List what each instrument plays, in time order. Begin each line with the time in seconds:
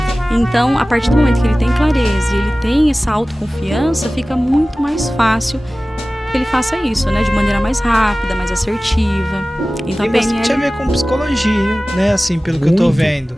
Already playing: upright bass F1, upright piano A#3 C4 D4 F4 A4, muted trumpet F#4
0.08 brush sweep, snare, hi-hat pedal
0.16 muted trumpet F4
0.41 upright bass A#1, muted trumpet F#4
0.65 muted trumpet G4
0.74 upright bass A1
0.88 muted trumpet A4
1.03 upright piano A#3, brush sweep
1.07 upright bass A#1, upright piano C4 D4
1.12 upright piano F4, muted trumpet A#4
1.39 muted trumpet D4
1.60 muted trumpet F4
1.89 muted trumpet A#4
2.05 brush sweep, snare, hi-hat pedal
3.02 upright bass D2, brush sweep
3.53 upright piano A#4
3.70 upright piano D4 F4 G4 A#4
3.78 upright piano C5
4.02 upright piano D5, brush sweep, snare, hi-hat pedal
4.29 upright piano F5
4.52 upright piano G5
4.69 muted upright bass stroke
4.77 upright piano A5
4.94 upright piano F3 C4
4.99 upright bass A#1, upright piano D4 F4, brush sweep
5.05 upright piano C5
5.72 muted trumpet A4
5.98 brush sweep, snare, hi-hat pedal
6.96 upright bass F1, brush sweep, snare
7.01 muted trumpet C5
7.71 muted trumpet A#4
7.94 brush sweep, snare, hi-hat pedal
8.61 upright bass A2
8.68 muted trumpet A4
8.91 upright bass D2, brush sweep
9.00 muted trumpet A#4
9.58 upright piano F3 C4 D4 E4
9.63 upright piano G#4
9.91 muted trumpet G#4, brush sweep, snare, hi-hat pedal
10.23 upright bass F2
10.53 upright bass D2
10.86 upright bass C#2, upright piano F3 B3 C#4 D#4 G#4, brush sweep, snare
10.95 muted trumpet B4
11.87 brush sweep, snare, hi-hat pedal
12.52 muted upright bass stroke, snare
12.85 upright bass C2, brush sweep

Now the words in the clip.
Então, a partir do momento que ele tem clareza e ele tem essa autoconfiança, fica muito mais fácil que ele faça isso, né, de maneira mais rápida, mais assertiva. Então, Tem a bastante a PNL ver com psicologia, né? Assim, pelo que eu tô Muito, vendo.